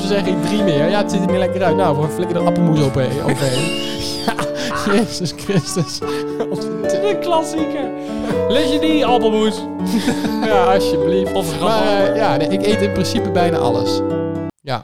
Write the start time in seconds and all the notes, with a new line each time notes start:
Already playing: F2 F3 D4 F5
0.08 A3
0.25 A3 D4 E5
0.42 F3
0.59 D5
0.76 A3
0.94 A3 D4
1.11 F3
1.29 G2 C5
1.48 G3
1.65 G3 D4 A#4
1.84 D3
2.02 A2 A4
2.21 F3
2.40 F3 D4 C5
2.59 A3
2.77 A2 C#5
2.98 A3
3.18 A3 E4
3.37 E3
3.53 D3 A3 F4
3.58 C#5
4.39 D5
6.02 D3 A4
6.30 F#4
6.57 A3
6.84 F#4 D5
7.11 E4
7.35 F#4
7.58 D4 C#5
7.83 F#4
8.08 A3
8.32 F#2 B4
8.58 D4
8.82 A3
9.07 D4 A4
9.32 C#4
9.57 D4
9.79 F#3
10.03 D4
10.27 A3
10.50 E2 B4
10.75 D4
11.01 G4
11.26 D4 E5
11.53 C#4
11.77 D4
12.00 B2 D5
12.25 D4
12.49 G3
12.71 G2 C#5
12.94 E4
13.17 G4
13.39 E4 B4
13.63 D4
13.86 E4
14.10 E3
14.35 E4